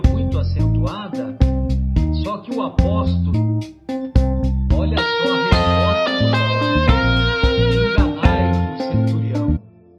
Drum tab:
CC |-----|-----|-----|-----|
HH |xxxxx|xxxxx|xxxxx|xxxxx|
BD |o----|o-o--|o----|o-o--|

CC |x----|-----|-----|
HH |-xxxx|xxxxx|xxxxx|
BD |o----|o-o-o|o----|